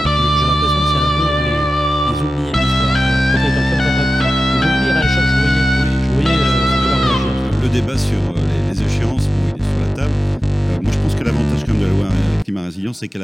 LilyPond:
<<
  \new Staff \with { instrumentName = "Lead electric guitar" } { \time 6/8 \key g \major \tempo 4. = 48 d''2~ d''8 r8 | e''8 g''8 a''8 fis''8 e''8 g''8 | fis''4 r8 e''4 r8 | r2. |
r2. | }
  \new Staff \with { instrumentName = "Fingered electric bass" } { \clef bass \time 6/8 \key g \major d,2. | c,2. | c,2. | g,,8 g,,8 g,,8 g,,8 g,,8 g,,8 |
g,,8 g,,8 g,,8 d,8 g,,8 gis,,8 | }
>>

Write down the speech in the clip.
J'ai l'impression que c'est un peu les, les oubliés de l'histoire. Euh, propriétaires occupants qui ont pas. Mais vous vouliez réagir, je voyais, Oui, je voyais je euh, que vouloir réagir. Le, justement. le débat sur euh, les, les échéances, bon, il est sur la table. Euh, moi, je pense que l'avantage quand même de la loi climat résilience, c'est qu'elle